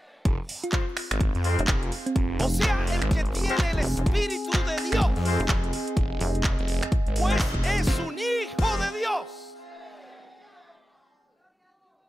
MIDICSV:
0, 0, Header, 1, 7, 480
1, 0, Start_track
1, 0, Key_signature, -4, "minor"
1, 0, Tempo, 476190
1, 255, Time_signature, 4, 2, 24, 8
1, 11554, End_track
2, 0, Start_track
2, 0, Title_t, "Ambient pad"
2, 0, Program_c, 0, 92
2, 256, Note_on_c, 0, 60, 91
2, 323, Note_on_c, 0, 68, 78
2, 733, Note_on_c, 0, 77, 78
2, 896, Note_on_c, 0, 80, 95
2, 4409, Note_on_c, 0, 75, 71
2, 4547, Note_off_c, 0, 77, 0
2, 7924, Note_off_c, 0, 60, 0
2, 7935, Note_off_c, 0, 68, 0
2, 7936, Note_off_c, 0, 75, 0
2, 7936, Note_off_c, 0, 80, 0
2, 7936, Note_on_c, 0, 60, 82
2, 8022, Note_on_c, 0, 68, 82
2, 8100, Note_on_c, 0, 77, 81
2, 8156, Note_on_c, 0, 80, 81
2, 9815, Note_off_c, 0, 60, 0
2, 9815, Note_off_c, 0, 68, 0
2, 9815, Note_off_c, 0, 77, 0
2, 9815, Note_off_c, 0, 80, 0
2, 11554, End_track
3, 0, Start_track
3, 0, Title_t, "Synth pluck"
3, 0, Program_c, 1, 84
3, 641, Note_on_c, 1, 65, 88
3, 701, Note_off_c, 1, 65, 0
3, 735, Note_on_c, 1, 65, 78
3, 829, Note_off_c, 1, 65, 0
3, 2080, Note_on_c, 1, 60, 92
3, 2415, Note_off_c, 1, 60, 0
3, 11554, End_track
4, 0, Start_track
4, 0, Title_t, "Horn section"
4, 0, Program_c, 2, 61
4, 735, Note_on_c, 2, 56, 80
4, 735, Note_on_c, 2, 60, 71
4, 735, Note_on_c, 2, 65, 72
4, 735, Note_on_c, 2, 72, 88
4, 837, Note_off_c, 2, 56, 0
4, 837, Note_off_c, 2, 60, 0
4, 837, Note_off_c, 2, 65, 0
4, 837, Note_off_c, 2, 72, 0
4, 1455, Note_on_c, 2, 56, 94
4, 1455, Note_on_c, 2, 60, 86
4, 1455, Note_on_c, 2, 65, 85
4, 1455, Note_on_c, 2, 72, 103
4, 1612, Note_off_c, 2, 56, 0
4, 1612, Note_off_c, 2, 60, 0
4, 1612, Note_off_c, 2, 65, 0
4, 1613, Note_off_c, 2, 72, 0
4, 2654, Note_on_c, 2, 56, 86
4, 2654, Note_on_c, 2, 60, 82
4, 2654, Note_on_c, 2, 65, 81
4, 2654, Note_on_c, 2, 72, 97
4, 2812, Note_off_c, 2, 56, 0
4, 2812, Note_off_c, 2, 60, 0
4, 2812, Note_off_c, 2, 65, 0
4, 2812, Note_off_c, 2, 72, 0
4, 3521, Note_on_c, 2, 56, 98
4, 3521, Note_on_c, 2, 60, 88
4, 3521, Note_on_c, 2, 65, 90
4, 3521, Note_on_c, 2, 72, 107
4, 3632, Note_off_c, 2, 60, 0
4, 3632, Note_off_c, 2, 65, 0
4, 3633, Note_off_c, 2, 56, 0
4, 3633, Note_off_c, 2, 72, 0
4, 4575, Note_on_c, 2, 56, 81
4, 4575, Note_on_c, 2, 60, 73
4, 4575, Note_on_c, 2, 65, 74
4, 4575, Note_on_c, 2, 72, 88
4, 4677, Note_off_c, 2, 56, 0
4, 4677, Note_off_c, 2, 60, 0
4, 4677, Note_off_c, 2, 72, 0
4, 4678, Note_off_c, 2, 65, 0
4, 5295, Note_on_c, 2, 56, 99
4, 5295, Note_on_c, 2, 60, 86
4, 5295, Note_on_c, 2, 65, 88
4, 5295, Note_on_c, 2, 72, 104
4, 5452, Note_off_c, 2, 56, 0
4, 5452, Note_off_c, 2, 60, 0
4, 5452, Note_off_c, 2, 65, 0
4, 5452, Note_off_c, 2, 72, 0
4, 7360, Note_on_c, 2, 56, 99
4, 7360, Note_on_c, 2, 60, 89
4, 7360, Note_on_c, 2, 65, 91
4, 7360, Note_on_c, 2, 72, 108
4, 7472, Note_off_c, 2, 56, 0
4, 7472, Note_off_c, 2, 60, 0
4, 7472, Note_off_c, 2, 65, 0
4, 7472, Note_off_c, 2, 72, 0
4, 7935, Note_on_c, 2, 56, 86
4, 7935, Note_on_c, 2, 60, 80
4, 7935, Note_on_c, 2, 65, 78
4, 7935, Note_on_c, 2, 72, 99
4, 8088, Note_off_c, 2, 56, 0
4, 8088, Note_off_c, 2, 60, 0
4, 8089, Note_off_c, 2, 65, 0
4, 8089, Note_off_c, 2, 72, 0
4, 8655, Note_on_c, 2, 56, 92
4, 8655, Note_on_c, 2, 65, 83
4, 8655, Note_on_c, 2, 72, 101
4, 8656, Note_on_c, 2, 60, 83
4, 8843, Note_off_c, 2, 56, 0
4, 8844, Note_off_c, 2, 60, 0
4, 8844, Note_off_c, 2, 65, 0
4, 8844, Note_off_c, 2, 72, 0
4, 11554, End_track
5, 0, Start_track
5, 0, Title_t, "Detuned saw bass"
5, 0, Program_c, 3, 39
5, 255, Note_on_c, 3, 29, 100
5, 378, Note_off_c, 3, 29, 0
5, 1121, Note_on_c, 3, 32, 97
5, 1338, Note_off_c, 3, 32, 0
5, 1361, Note_on_c, 3, 41, 102
5, 1578, Note_off_c, 3, 41, 0
5, 1695, Note_on_c, 3, 29, 99
5, 1920, Note_off_c, 3, 29, 0
5, 2175, Note_on_c, 3, 29, 104
5, 2400, Note_off_c, 3, 29, 0
5, 2801, Note_on_c, 3, 29, 98
5, 3018, Note_off_c, 3, 29, 0
5, 3042, Note_on_c, 3, 32, 101
5, 3361, Note_off_c, 3, 32, 0
5, 3375, Note_on_c, 3, 29, 98
5, 3498, Note_off_c, 3, 29, 0
5, 3761, Note_on_c, 3, 29, 99
5, 3840, Note_off_c, 3, 29, 0
5, 4095, Note_on_c, 3, 29, 103
5, 4218, Note_off_c, 3, 29, 0
5, 4961, Note_on_c, 3, 32, 101
5, 5178, Note_off_c, 3, 32, 0
5, 5202, Note_on_c, 3, 41, 102
5, 5419, Note_off_c, 3, 41, 0
5, 5535, Note_on_c, 3, 29, 99
5, 5760, Note_off_c, 3, 29, 0
5, 6015, Note_on_c, 3, 29, 100
5, 6240, Note_off_c, 3, 29, 0
5, 6641, Note_on_c, 3, 29, 99
5, 6858, Note_off_c, 3, 29, 0
5, 7122, Note_on_c, 3, 32, 102
5, 7440, Note_off_c, 3, 32, 0
5, 7935, Note_on_c, 3, 29, 100
5, 8089, Note_off_c, 3, 29, 0
5, 8655, Note_on_c, 3, 29, 98
5, 8879, Note_off_c, 3, 29, 0
5, 11554, End_track
6, 0, Start_track
6, 0, Title_t, "Wobble bass"
6, 0, Program_c, 4, 39
6, 1601, Note_on_c, 4, 29, 98
6, 1680, Note_off_c, 4, 29, 0
6, 2415, Note_on_c, 4, 29, 99
6, 2778, Note_off_c, 4, 29, 0
6, 3856, Note_on_c, 4, 29, 100
6, 3978, Note_off_c, 4, 29, 0
6, 4002, Note_on_c, 4, 29, 102
6, 4081, Note_off_c, 4, 29, 0
6, 5441, Note_on_c, 4, 29, 101
6, 5520, Note_off_c, 4, 29, 0
6, 6256, Note_on_c, 4, 29, 101
6, 6618, Note_off_c, 4, 29, 0
6, 7455, Note_on_c, 4, 29, 98
6, 7920, Note_off_c, 4, 29, 0
6, 11554, End_track
7, 0, Start_track
7, 0, Title_t, "Drums"
7, 255, Note_on_c, 9, 36, 121
7, 255, Note_on_c, 9, 42, 69
7, 355, Note_off_c, 9, 42, 0
7, 356, Note_off_c, 9, 36, 0
7, 495, Note_on_c, 9, 46, 105
7, 595, Note_off_c, 9, 46, 0
7, 640, Note_on_c, 9, 42, 55
7, 729, Note_on_c, 9, 39, 127
7, 734, Note_off_c, 9, 42, 0
7, 734, Note_on_c, 9, 42, 69
7, 735, Note_on_c, 9, 36, 122
7, 830, Note_off_c, 9, 39, 0
7, 835, Note_off_c, 9, 42, 0
7, 836, Note_off_c, 9, 36, 0
7, 974, Note_on_c, 9, 26, 83
7, 974, Note_on_c, 9, 46, 95
7, 1075, Note_off_c, 9, 26, 0
7, 1075, Note_off_c, 9, 46, 0
7, 1121, Note_on_c, 9, 26, 86
7, 1121, Note_on_c, 9, 42, 57
7, 1215, Note_off_c, 9, 42, 0
7, 1215, Note_on_c, 9, 36, 122
7, 1215, Note_on_c, 9, 42, 66
7, 1221, Note_off_c, 9, 26, 0
7, 1316, Note_off_c, 9, 36, 0
7, 1316, Note_off_c, 9, 42, 0
7, 1361, Note_on_c, 9, 42, 39
7, 1455, Note_on_c, 9, 46, 108
7, 1461, Note_off_c, 9, 42, 0
7, 1555, Note_off_c, 9, 46, 0
7, 1601, Note_on_c, 9, 42, 54
7, 1690, Note_on_c, 9, 39, 127
7, 1695, Note_off_c, 9, 42, 0
7, 1695, Note_on_c, 9, 26, 88
7, 1695, Note_on_c, 9, 36, 118
7, 1695, Note_on_c, 9, 42, 73
7, 1790, Note_off_c, 9, 39, 0
7, 1796, Note_off_c, 9, 26, 0
7, 1796, Note_off_c, 9, 36, 0
7, 1796, Note_off_c, 9, 42, 0
7, 1841, Note_on_c, 9, 42, 39
7, 1935, Note_on_c, 9, 46, 95
7, 1942, Note_off_c, 9, 42, 0
7, 2035, Note_off_c, 9, 46, 0
7, 2081, Note_on_c, 9, 42, 56
7, 2174, Note_off_c, 9, 42, 0
7, 2174, Note_on_c, 9, 42, 68
7, 2175, Note_on_c, 9, 36, 125
7, 2275, Note_off_c, 9, 42, 0
7, 2276, Note_off_c, 9, 36, 0
7, 2414, Note_on_c, 9, 46, 113
7, 2515, Note_off_c, 9, 46, 0
7, 2561, Note_on_c, 9, 42, 52
7, 2649, Note_on_c, 9, 39, 127
7, 2654, Note_off_c, 9, 42, 0
7, 2654, Note_on_c, 9, 42, 70
7, 2655, Note_on_c, 9, 36, 126
7, 2750, Note_off_c, 9, 39, 0
7, 2755, Note_off_c, 9, 42, 0
7, 2756, Note_off_c, 9, 36, 0
7, 2894, Note_on_c, 9, 46, 100
7, 2995, Note_off_c, 9, 46, 0
7, 3041, Note_on_c, 9, 26, 83
7, 3041, Note_on_c, 9, 42, 56
7, 3135, Note_off_c, 9, 42, 0
7, 3135, Note_on_c, 9, 36, 127
7, 3135, Note_on_c, 9, 42, 67
7, 3142, Note_off_c, 9, 26, 0
7, 3236, Note_off_c, 9, 36, 0
7, 3236, Note_off_c, 9, 42, 0
7, 3281, Note_on_c, 9, 42, 38
7, 3376, Note_on_c, 9, 46, 116
7, 3382, Note_off_c, 9, 42, 0
7, 3476, Note_off_c, 9, 46, 0
7, 3521, Note_on_c, 9, 42, 53
7, 3610, Note_on_c, 9, 39, 127
7, 3615, Note_off_c, 9, 42, 0
7, 3615, Note_on_c, 9, 36, 126
7, 3615, Note_on_c, 9, 42, 69
7, 3711, Note_off_c, 9, 39, 0
7, 3716, Note_off_c, 9, 36, 0
7, 3716, Note_off_c, 9, 42, 0
7, 3761, Note_on_c, 9, 36, 65
7, 3761, Note_on_c, 9, 42, 38
7, 3855, Note_on_c, 9, 46, 99
7, 3862, Note_off_c, 9, 36, 0
7, 3862, Note_off_c, 9, 42, 0
7, 3956, Note_off_c, 9, 46, 0
7, 4001, Note_on_c, 9, 42, 52
7, 4095, Note_on_c, 9, 36, 127
7, 4096, Note_off_c, 9, 42, 0
7, 4096, Note_on_c, 9, 42, 67
7, 4196, Note_off_c, 9, 36, 0
7, 4196, Note_off_c, 9, 42, 0
7, 4335, Note_on_c, 9, 46, 111
7, 4436, Note_off_c, 9, 46, 0
7, 4481, Note_on_c, 9, 42, 53
7, 4569, Note_on_c, 9, 39, 126
7, 4574, Note_off_c, 9, 42, 0
7, 4574, Note_on_c, 9, 42, 68
7, 4575, Note_on_c, 9, 36, 127
7, 4670, Note_off_c, 9, 39, 0
7, 4675, Note_off_c, 9, 42, 0
7, 4676, Note_off_c, 9, 36, 0
7, 4815, Note_on_c, 9, 26, 77
7, 4815, Note_on_c, 9, 46, 99
7, 4916, Note_off_c, 9, 26, 0
7, 4916, Note_off_c, 9, 46, 0
7, 4961, Note_on_c, 9, 26, 80
7, 4961, Note_on_c, 9, 42, 53
7, 5055, Note_on_c, 9, 36, 127
7, 5056, Note_off_c, 9, 42, 0
7, 5056, Note_on_c, 9, 42, 63
7, 5062, Note_off_c, 9, 26, 0
7, 5156, Note_off_c, 9, 36, 0
7, 5156, Note_off_c, 9, 42, 0
7, 5202, Note_on_c, 9, 42, 36
7, 5296, Note_on_c, 9, 46, 113
7, 5303, Note_off_c, 9, 42, 0
7, 5396, Note_off_c, 9, 46, 0
7, 5442, Note_on_c, 9, 42, 53
7, 5531, Note_on_c, 9, 39, 127
7, 5535, Note_on_c, 9, 36, 126
7, 5536, Note_off_c, 9, 42, 0
7, 5536, Note_on_c, 9, 26, 83
7, 5536, Note_on_c, 9, 42, 67
7, 5632, Note_off_c, 9, 39, 0
7, 5636, Note_off_c, 9, 36, 0
7, 5637, Note_off_c, 9, 26, 0
7, 5637, Note_off_c, 9, 42, 0
7, 5682, Note_on_c, 9, 42, 37
7, 5776, Note_on_c, 9, 46, 101
7, 5783, Note_off_c, 9, 42, 0
7, 5877, Note_off_c, 9, 46, 0
7, 5922, Note_on_c, 9, 42, 53
7, 6015, Note_off_c, 9, 42, 0
7, 6015, Note_on_c, 9, 36, 125
7, 6015, Note_on_c, 9, 42, 64
7, 6116, Note_off_c, 9, 36, 0
7, 6116, Note_off_c, 9, 42, 0
7, 6255, Note_on_c, 9, 46, 115
7, 6356, Note_off_c, 9, 46, 0
7, 6401, Note_on_c, 9, 42, 51
7, 6489, Note_on_c, 9, 39, 124
7, 6495, Note_off_c, 9, 42, 0
7, 6495, Note_on_c, 9, 36, 127
7, 6495, Note_on_c, 9, 42, 64
7, 6590, Note_off_c, 9, 39, 0
7, 6596, Note_off_c, 9, 36, 0
7, 6596, Note_off_c, 9, 42, 0
7, 6640, Note_on_c, 9, 42, 36
7, 6734, Note_on_c, 9, 46, 102
7, 6741, Note_off_c, 9, 42, 0
7, 6835, Note_off_c, 9, 46, 0
7, 6881, Note_on_c, 9, 26, 84
7, 6881, Note_on_c, 9, 42, 52
7, 6974, Note_off_c, 9, 42, 0
7, 6974, Note_on_c, 9, 42, 64
7, 6975, Note_on_c, 9, 36, 127
7, 6981, Note_off_c, 9, 26, 0
7, 7075, Note_off_c, 9, 42, 0
7, 7076, Note_off_c, 9, 36, 0
7, 7122, Note_on_c, 9, 42, 35
7, 7215, Note_on_c, 9, 46, 113
7, 7222, Note_off_c, 9, 42, 0
7, 7316, Note_off_c, 9, 46, 0
7, 7362, Note_on_c, 9, 42, 51
7, 7451, Note_on_c, 9, 39, 124
7, 7455, Note_on_c, 9, 36, 127
7, 7456, Note_off_c, 9, 42, 0
7, 7456, Note_on_c, 9, 42, 66
7, 7552, Note_off_c, 9, 39, 0
7, 7556, Note_off_c, 9, 36, 0
7, 7557, Note_off_c, 9, 42, 0
7, 7601, Note_on_c, 9, 36, 65
7, 7602, Note_on_c, 9, 42, 35
7, 7696, Note_on_c, 9, 46, 101
7, 7702, Note_off_c, 9, 36, 0
7, 7703, Note_off_c, 9, 42, 0
7, 7797, Note_off_c, 9, 46, 0
7, 7842, Note_on_c, 9, 42, 52
7, 7935, Note_on_c, 9, 36, 116
7, 7936, Note_on_c, 9, 38, 88
7, 7943, Note_off_c, 9, 42, 0
7, 8036, Note_off_c, 9, 36, 0
7, 8037, Note_off_c, 9, 38, 0
7, 8655, Note_on_c, 9, 36, 114
7, 8656, Note_on_c, 9, 49, 93
7, 8756, Note_off_c, 9, 36, 0
7, 8757, Note_off_c, 9, 49, 0
7, 11554, End_track
0, 0, End_of_file